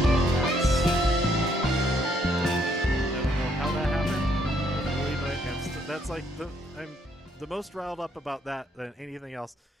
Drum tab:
CC |----------------|x---------------|----------------|
RD |x-x-x-x-x-x-x---|--x-x-x-x-x-x-x-|x-x-x-x-x-x-----|
SD |-oooo--o----o---|--o-o------oo---|----o--o--------|
T1 |----------------|----------------|------------o---|
FT |----------------|----------------|---------------o|
BD |o--o-o--------o-|o--o-o--------o-|o--o-o-o--o--oo-|